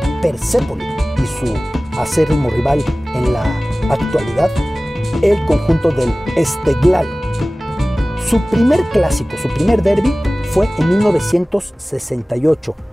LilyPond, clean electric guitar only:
\new Staff \with { instrumentName = "Clean electric guitar" } { \time 12/8 \key g \lydian \tempo 4. = 106 a'8 r4. a'8 d''8 b'4 a'8 r8 a'8 b'8 | a'8 b'4 r8 a'8 d''8 b'4 a'8 b'8 g'8 cis''8 | a'8 b'4 r8 a'8 d''8 b'4 a'8 b'8 a'8 b'8 | a'8 b'4 r8 a'8 d''8 b'4 a'8 b'8 a'8 cis''8 |
r8 b'4 r8 a'8 d''8 b'4 a'8 b'8 a'8 b'8 | }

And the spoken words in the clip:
Persépolis y su acérrimo rival en la actualidad, el conjunto del Esteglal. Su primer clásico, su primer derby fue en 1968,